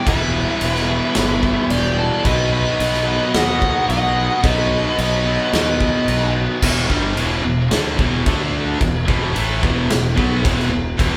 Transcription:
0.05 E1 E2 B2 E3 G3 B3 E4 B4 E5, kick, crash
0.61 E1, crash
0.75 snare
0.87 E2 B2 E3 G3 B3 E4
1.15 G1, snare, crash
1.43 kick
1.70 E1 G4 D5, crash
1.98 A4 D5
2.24 B1 B2 D#3 F#3 B3 D#4 B4 D#5, kick, crash
2.52 B4 D#5
2.79 B1, crash
2.94 snare
3.05 B2 D#3 F#3 B3 D#4
3.34 D#2 D#5 F#5, snare, crash
3.62 kick
3.89 B1 D#5 F#5, crash
4.42 B1 B2 D#3 F#3 B3 D#4 B4 D#5, kick, crash
4.98 B1 B4 D#5, crash
5.24 B2 D#3 F#3 B3 D#4
5.53 D#2 B4 D#5, snare, crash
5.80 kick
6.08 B1, crash
6.62 E1 E2 B2 E3, kick, crash
6.89 G1 G2 D3 G3, kick
7.16 E1 E2 B2 E3, crash
7.44 E1 E2 B2
7.71 D2 D3 A3 D4, snare, crash
7.98 E1 E2 B2 E3, kick
8.26 D2 D3 A3 D4, kick, crash
8.81 E1 E2 B2, kick, crash
9.07 E1 E2 B2 E3, kick
9.34 A1 A2 E3 A3, crash
9.62 E1 E2 B2 E3, kick
9.90 E1 E2 B2, snare, crash
10.16 B1 B2 F#3 B3, kick
10.43 E1 E2 B2 E3, kick, crash
10.59 snare
10.71 E1 E2 B2
10.98 E1 E2 B2 E3, kick, crash

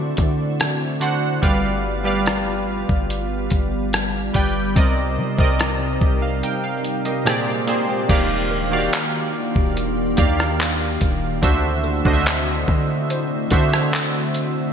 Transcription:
Already playing: D3 A3 C4 D4 E4 F#4 C5 D5 E5
0.17 D3, kick, closed hi-hat
0.60 cross-stick, closed hi-hat
1.00 D3 D4 F#4 C5 F#5, closed hi-hat
1.42 G1 G3 B3 F4 G4 B4 D5 F5, kick, closed hi-hat
2.04 G3 G4 B4 D5 F5
2.26 cross-stick, closed hi-hat
2.89 G1, kick
3.10 closed hi-hat
3.50 G1, kick, closed hi-hat
3.93 cross-stick, closed hi-hat
4.33 G1 G3 G4 B4 D5 G5, kick, closed hi-hat
4.75 C2 C3 C4 D#4 A#4 D5 D#5, kick, closed hi-hat
5.18 G3
5.38 C2 C3 C4 A#4 D5 D#5, kick
5.59 cross-stick, closed hi-hat
6.01 C2 G4 D#5, kick
6.22 F5
6.43 A#4 G5, closed hi-hat
6.64 F5
6.84 closed hi-hat
7.05 F4 G4 A#4 D#5, closed hi-hat
7.25 A#2 G#3 A#3 C4 F4 G4 G#4 C5 D5 G5, cross-stick, closed hi-hat
7.47 C5 F5
7.67 A#2 A#3 C4 G4 G#4 C5 D5, closed hi-hat
7.89 G4 C5
8.08 D#1 D#3 A#3 D4 F4 G4 D5 F5, kick, closed hi-hat, crash
8.51 A#4
8.71 D#3 A#3 F#4 D5 F5
8.79 G4
8.93 clap, closed hi-hat
9.56 D#1, kick
9.77 closed hi-hat
10.17 D#2 D#3 A#3 G4 D5 F5, kick, closed hi-hat
10.40 cross-stick
10.60 clap, closed hi-hat
11.01 D#1, kick, closed hi-hat
11.42 D2 D3 A3 C4 D4 E4 F#4 C5 E5, kick, closed hi-hat
11.84 A4
12.04 D2 D3 D4 F#4 C5 D#5, kick
12.13 E5
12.26 clap, closed hi-hat
12.68 D3, kick
13.10 C5, closed hi-hat
13.50 D3 D4 F#4 A4 C5 E5, kick, closed hi-hat
13.74 cross-stick
13.93 clap, closed hi-hat
14.34 closed hi-hat

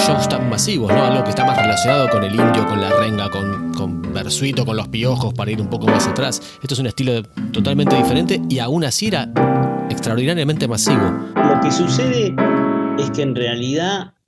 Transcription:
Already playing: G3 A3 D4 D#4
0.04 F1
0.55 C2
0.89 G3 A3 D4 D#4
1.04 D2
1.40 G5
1.54 F2 F5
1.88 E5, muted upright bass stroke
2.04 A#2 D5
2.38 F3 A3 C4 D4 F4, muted upright bass stroke
2.54 A2
2.58 A4
2.90 D5
3.03 F2
3.53 E2
4.04 D2
4.53 C2
5.03 B1
5.53 A1
5.87 G2 F#3 A3 B3 D4
7.37 A2
7.56 G2
7.86 F#2 E3 G3 A#3 C4 D4
8.05 E2
9.05 A#2
9.36 C3 E3 G3 A#3 C4 D4
9.55 C3
10.05 A#2
10.56 A2
10.86 F3 G3 A3 C4 E4
11.36 F3 G3 A3 C4 E4
11.55 A#2
11.87 C3
12.07 C3
12.38 F#3 G#3 A3 C#4 E4
12.57 A#2
13.06 A2

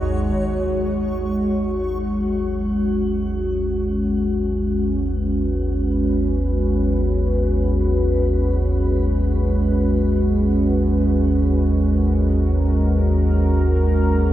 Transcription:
Already playing: G#1 D#2 G#3 D#4 F#4 C#5
0.36 G#1 D#2
1.84 C#4
3.71 B4
11.46 A#4

